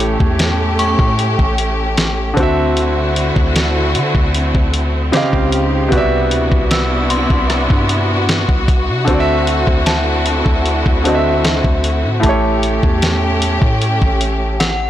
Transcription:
Already playing: 808-style bass A1, grand piano A2 A3 G4 C#5, string section A3 C#4 G4
0.00 closed hi-hat
0.20 808-style bass E2, kick
0.39 snare, closed hi-hat
0.79 synth bell C#6, closed hi-hat
0.99 808-style bass A2, kick
1.19 closed hi-hat
1.39 808-style bass A1, kick
1.58 closed hi-hat
1.97 snare, closed hi-hat
2.34 808-style bass D2, grand piano D3 C4, string section D3 C4 E4 F#4, kick, closed hi-hat
2.40 grand piano F#4 E5
2.77 closed hi-hat
3.16 closed hi-hat
3.36 808-style bass D2, kick
3.56 snare, closed hi-hat
3.95 808-style bass D3, closed hi-hat
4.15 808-style bass D2, kick
4.35 closed hi-hat
4.55 808-style bass D2, kick
4.74 closed hi-hat
5.12 grand piano C#3 C4 G4 D#5, string section C#3 D#4 F4 G4, snare, closed hi-hat
5.17 grand piano F5
5.33 808-style bass C#2, kick
5.52 closed hi-hat
5.89 808-style bass C2, grand piano C3 B3, string section C3 B3 D4 E4 F#4, kick, closed hi-hat
5.93 grand piano F#4 D5
5.97 grand piano E5
6.31 808-style bass D2, closed hi-hat
6.52 808-style bass C2, kick
6.71 synth bell E6, snare, closed hi-hat
7.10 synth bell C6, closed hi-hat
7.30 808-style bass C2, kick
7.50 cross-stick, closed hi-hat
7.70 808-style bass G2, kick
7.89 closed hi-hat
8.29 snare, closed hi-hat
8.49 808-style bass C2, kick
8.68 kick, closed hi-hat
8.88 808-style bass C3
9.05 808-style bass D2, grand piano D3 C4, string section D3 C4 E4, kick, closed hi-hat
9.11 grand piano F#4 D5
9.20 grand piano E5
9.47 closed hi-hat
9.67 808-style bass D2, kick
9.86 synth bell A5, snare, closed hi-hat
10.26 closed hi-hat
10.46 808-style bass D2, kick
10.66 closed hi-hat
10.86 808-style bass D2, kick
11.04 grand piano D3 C4 F#4, closed hi-hat
11.09 grand piano D#5
11.15 grand piano E5
11.45 snare, closed hi-hat
11.64 808-style bass D2, kick
11.84 closed hi-hat
12.04 808-style bass A2
12.20 808-style bass A1, grand piano A2 A3, string section A3 C#4 G4, kick, closed hi-hat
12.26 grand piano G4 C#5
12.63 closed hi-hat
12.83 808-style bass E2, kick
13.02 snare, closed hi-hat
13.42 closed hi-hat
13.62 808-style bass A2, kick
13.82 closed hi-hat
14.02 808-style bass A1, kick
14.21 closed hi-hat
14.60 synth bell F#5, snare, closed hi-hat

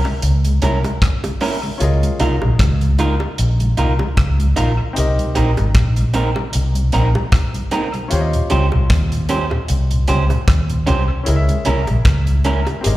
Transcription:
Already playing: grand piano C#4 E4 G#4 A#4 E5
0.05 tonewheel organ C#3 G#3, high bongo
0.22 fingered electric bass C#2, closed hi-hat
0.45 tonewheel organ C#3 G#3, closed hi-hat
0.62 fingered electric bass C2, tonewheel organ A#3 C#4 E4, clean electric guitar C#4 E4 A#4, closed hi-hat, high bongo
0.84 tonewheel organ C#3 G#3, muted clean electric guitar stroke, closed hi-hat, high bongo
1.02 kick, cross-stick, closed hi-hat
1.23 tonewheel organ C#3 G#3, closed hi-hat, high bongo
1.41 tonewheel organ A#3 C#4 E4, clean electric guitar C#4 E4 A#4, open hi-hat, low bongo
1.63 tonewheel organ C#3 G#3
1.78 fingered electric bass C#2, grand piano C#4 F4 G#4, closed hi-hat
1.82 grand piano A#4 D#5
2.03 tonewheel organ C#3 G#3, closed hi-hat
2.20 fingered electric bass C2, tonewheel organ A#3 D#4 F4, clean electric guitar D#4 F4 A#4, closed hi-hat, high bongo
2.42 fingered electric bass A#1, tonewheel organ C#3 G#3, high bongo
2.59 fingered electric bass C#2, kick, cross-stick, closed hi-hat
2.81 tonewheel organ C#3 G#3, closed hi-hat
2.99 tonewheel organ A#3 D#4 F4, clean electric guitar D#4 F4 A#4, closed hi-hat, low bongo
3.20 tonewheel organ C#3 G#3, high bongo
3.38 fingered electric bass A#1, closed hi-hat
3.60 tonewheel organ C#3 G#3, closed hi-hat
3.77 fingered electric bass C2, tonewheel organ A#3 D#4 F4, clean electric guitar D#4 F4 A#4, closed hi-hat
3.99 tonewheel organ C#3 G#3, muted clean electric guitar stroke, high bongo
4.17 fingered electric bass C#2, kick, cross-stick, closed hi-hat
4.38 tonewheel organ C#3 G#3, closed hi-hat
4.56 fingered electric bass A#1, tonewheel organ A#3 D#4 F4, clean electric guitar D#4 F4 A#4, closed hi-hat, low bongo
4.93 grand piano C4 D#4 G4, closed hi-hat
4.98 fingered electric bass C2, grand piano A#4 D#5
5.18 tonewheel organ C3 G3, closed hi-hat
5.35 fingered electric bass A#1, tonewheel organ A#3 C4 D#4, clean electric guitar C4 D#4 A#4, closed hi-hat, high bongo
5.57 fingered electric bass G#1, tonewheel organ C3 G3, closed hi-hat, high bongo
5.75 fingered electric bass A#1, kick, cross-stick, closed hi-hat
5.96 tonewheel organ C3 G3, closed hi-hat
6.13 tonewheel organ A#3 C4 D#4, clean electric guitar C4 D#4 A#4, closed hi-hat, low bongo
6.36 tonewheel organ C3 G3, high bongo
6.53 fingered electric bass C2, closed hi-hat
6.74 tonewheel organ C3 G3, closed hi-hat
6.92 fingered electric bass A#1, tonewheel organ A#3 C4 D#4, clean electric guitar C4 D#4 A#4, closed hi-hat
7.14 tonewheel organ C3 G3, muted clean electric guitar stroke, high bongo
7.32 kick, cross-stick, closed hi-hat
7.54 tonewheel organ C3 G3, closed hi-hat
7.71 tonewheel organ A#3 C4 D#4, clean electric guitar C4 D#4 A#4, closed hi-hat, low bongo
7.94 tonewheel organ C3 G3, closed hi-hat
8.08 grand piano C#4 F4 G4, closed hi-hat
8.12 fingered electric bass D#2, grand piano C5 C#5
8.21 grand piano D#5
8.33 tonewheel organ D#2 A#2, closed hi-hat
8.50 fingered electric bass C#2, tonewheel organ G3 C4 C#4 F4, clean electric guitar C#4 G4 C5, closed hi-hat, high bongo
8.72 fingered electric bass C2, tonewheel organ D#2 A#2, high bongo
8.90 fingered electric bass D#2, kick, cross-stick, closed hi-hat
9.12 tonewheel organ D#2 A#2, closed hi-hat
9.29 tonewheel organ G3 C4 C#4 F4, clean electric guitar C#4 G4 C5, closed hi-hat, low bongo
9.51 tonewheel organ D#2 A#2, high bongo
9.68 fingered electric bass C2, closed hi-hat
9.91 tonewheel organ D#2 A#2, closed hi-hat
10.08 fingered electric bass C#2, tonewheel organ G3 C4 C#4 F4, clean electric guitar C#4 G4 C5, closed hi-hat
10.29 tonewheel organ D#2 A#2, muted clean electric guitar stroke, closed hi-hat, high bongo
10.48 fingered electric bass D#2, kick, cross-stick, closed hi-hat
10.70 tonewheel organ D#2 A#2, closed hi-hat
10.86 fingered electric bass C2, tonewheel organ G3 C4 C#4 F4, clean electric guitar C#4 G4 C5, closed hi-hat, low bongo
11.23 grand piano C#4 E4 G#4, closed hi-hat
11.28 fingered electric bass C#2, grand piano A#4 D#5
11.36 grand piano E5
11.49 tonewheel organ C#3 G#3, closed hi-hat
11.65 fingered electric bass C2, tonewheel organ A#3 C#4 E4, clean electric guitar C#4 E4 A#4, closed hi-hat, high bongo
11.87 fingered electric bass A#1, tonewheel organ C#3 G#3, closed hi-hat, high bongo
12.05 fingered electric bass C#2, kick, cross-stick, closed hi-hat
12.27 tonewheel organ C#3 G#3, closed hi-hat
12.44 tonewheel organ A#3 C#4 E4, clean electric guitar C#4 E4 A#4, closed hi-hat, low bongo
12.67 tonewheel organ C#3 G#3, closed hi-hat, high bongo
12.81 grand piano C4 G4 G#4, closed hi-hat
12.86 fingered electric bass G#1, grand piano A#4 D#5

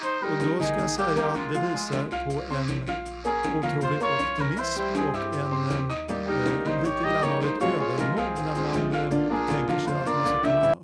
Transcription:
0.00 trumpet D#4, muted trumpet C5, high conga, long guiro, maracas
0.20 grand piano G3 G4 G5, trumpet D#4, muted trumpet A#4, high conga
0.40 high conga, short guiro, maracas
0.59 sub bass A#1, grand piano D#3 D#4 D#5, trumpet D#4, muted trumpet G#4, high conga, low conga, short guiro, maracas
0.79 high conga, low conga, long guiro, maracas
0.97 grand piano G3 G4 G5, trumpet A#3, muted trumpet G4, high conga, maracas
1.16 sub bass F1, trumpet A#3, grand piano A#3 A#4 A#5, muted trumpet G4, high conga, short guiro, maracas
1.35 trumpet G#3, muted trumpet F4, high conga, short guiro, maracas
1.54 grand piano F3 F4 F5, high conga, long guiro, maracas
1.73 grand piano G#3 G#4 G#5, high conga
1.92 high conga, short guiro, maracas
2.11 sub bass C2, grand piano F4 F5 F6, high conga, short guiro, maracas
2.30 high conga, long guiro, maracas
2.50 grand piano C4 C5 C6, high conga
2.68 sub bass A#1, high conga, short guiro, maracas
2.87 grand piano F4 F5 F6, high conga, short guiro, maracas
3.06 high conga, long guiro, maracas
3.24 grand piano A#3 A#4 A#5, trumpet C#4, muted trumpet G#4, high conga, maracas
3.43 high conga, short guiro, maracas
3.62 sub bass F2, grand piano F3 F4 F5, trumpet C#4, muted trumpet A#4, high conga, low conga, short guiro, maracas
3.81 trumpet F4, muted trumpet C5, high conga, low conga, long guiro, maracas
4.00 grand piano A#3 A#4 A#5, trumpet F4, muted trumpet C#5, high conga, maracas
4.19 sub bass C2, grand piano C#4 C#5 C#6, high conga, short guiro, maracas
4.38 trumpet C#4, muted trumpet A#4, high conga, short guiro, maracas
4.57 grand piano E3 E4 E5, trumpet E4, muted trumpet C5, high conga, long guiro, maracas
4.76 grand piano G3 G4 G5, trumpet E4, muted trumpet C5, high conga
4.95 trumpet C4, muted trumpet G#4, high conga, short guiro, maracas
5.13 sub bass G2, trumpet C4, grand piano E4 E5 E6, muted trumpet G4, high conga, short guiro, maracas
5.32 high conga, long guiro, maracas
5.51 grand piano C4 C5 C6, high conga
5.70 sub bass D#2, high conga, short guiro, maracas
5.89 grand piano D#4 D#5 D#6, short guiro, maracas
6.08 nylon-string guitar D#3 G3 A#3 D#4 G4, high conga, long guiro, maracas
6.27 grand piano G3 G4 G5, nylon-string guitar A#3 D#4 G4, trumpet D#4, muted trumpet A#4, high conga
6.46 nylon-string guitar D#3 G3 A#3 D#4 G4, high conga, short guiro, maracas
6.65 sub bass A#1, grand piano D#3 D#4 D#5, trumpet D#4, muted trumpet C5, high conga, low conga, short guiro, maracas
6.84 trumpet G4, muted trumpet C#5, muted nylon-string guitar stroke, high conga, long guiro, maracas
7.04 grand piano G3 G4 G5, nylon-string guitar A#3 D#4 G4, trumpet G4, muted trumpet D#5, high conga
7.21 sub bass F1, nylon-string guitar D#3 G3 A#3 D#4 G4, grand piano A#3 A#4 A#5, trumpet G4, muted trumpet C#5, high conga, short guiro, maracas
7.40 trumpet D#4, nylon-string guitar D#4 G4, muted trumpet C5, high conga, short guiro, maracas
7.44 nylon-string guitar A#3
7.60 nylon-string guitar C3 F3 G#3 C4 F4, grand piano F3 F4 F5, trumpet F4, muted trumpet C#5, high conga, long guiro, maracas
7.78 grand piano G#3 G#4 G#5, nylon-string guitar G#3 C4 F4, trumpet F4, muted trumpet C#5, high conga
7.97 nylon-string guitar C3 F3 G#3 C4 F4, trumpet F4, muted trumpet A#4, high conga, short guiro, maracas
8.16 sub bass C2, trumpet C4, grand piano F4 F5 F6, muted trumpet G#4, high conga, short guiro, maracas
8.35 muted nylon-string guitar stroke, high conga, long guiro, maracas
8.55 nylon-string guitar G#3 C4 F4, grand piano C4 C5 C6, high conga, maracas
8.73 sub bass A#1, nylon-string guitar C3 F3 G#3 C4 F4, high conga, short guiro, maracas
8.92 nylon-string guitar G#3 C4 F4, grand piano F4 F5 F6, short guiro, maracas
9.10 nylon-string guitar D3 A#3 D4 F4, high conga, long guiro, maracas
9.29 grand piano A#3 A#4 A#5, nylon-string guitar A#3 D4 F4, trumpet D4, muted trumpet G#4, high conga
9.48 nylon-string guitar D3 A#3 D4 F4, high conga, short guiro, maracas
9.66 sub bass F2, grand piano F3 F4 F5, trumpet D4, muted trumpet A#4, high conga, low conga, short guiro, maracas
9.86 trumpet F4, muted trumpet C5, muted nylon-string guitar stroke, high conga, low conga, long guiro, maracas
10.05 grand piano A#3 A#4 A#5, nylon-string guitar A#3 D4 F4, trumpet F4, muted trumpet D5, high conga, maracas
10.24 sub bass C2, nylon-string guitar D3 A#3 D4 F4, grand piano D4 D5 D6, high conga, short guiro, maracas
10.42 nylon-string guitar A#3 D4 F4, trumpet G4, muted trumpet E5, high conga, short guiro, maracas
10.62 nylon-string guitar C3 E3 G3 C4 E4, grand piano E3 E4 E5, high conga, long guiro, maracas

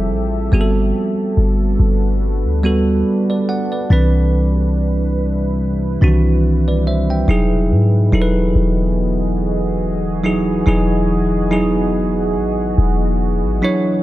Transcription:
Already playing: 808-style bass F1, ambient pad F3 C4 G4 A4 E5, tine electric piano G3 E4 F4 G#4 A4
0.11 808-style bass A1
0.52 808-style bass G1, tine electric piano G3 B3 F#4 G#4, ambient pad G3 D4 F#4 B4
0.61 tine electric piano A4
1.37 808-style bass G1
1.80 808-style bass G1
2.45 808-style bass D2
2.63 tine electric piano G3 B3 F#4 A4
3.30 tine electric piano B4 D5
3.49 tine electric piano D5 F#5
3.72 tine electric piano B4 D5
3.90 808-style bass C2, ambient pad C3 E4 B4, tine electric piano E3 C4 D4 B4
6.01 808-style bass C2, tine electric piano D#3 C4 D4 F#4
6.08 tine electric piano E3
6.68 tine electric piano B4 D5
6.87 tine electric piano C5 E5
7.10 tine electric piano E5 G5
7.28 808-style bass E1, ambient pad E3 B3 F#4 G#4 D#5, tine electric piano F#3 D#4 E4 G#4
7.71 808-style bass G#2
8.13 808-style bass E1, tine electric piano F#3 D#4 E4 A4
8.22 tine electric piano B4
8.55 808-style bass E1
10.24 tine electric piano F#3 D#4 E4 G#4
10.66 808-style bass E1, tine electric piano F#3 D#4 E4 G#4
11.51 tine electric piano F#3 D#4 E4 G#4
12.36 808-style bass G#1
12.78 808-style bass E1
13.43 808-style bass G#1
13.62 ambient pad D3 A3 E4 C#5, tine electric piano F#3 D4 E4 C#5

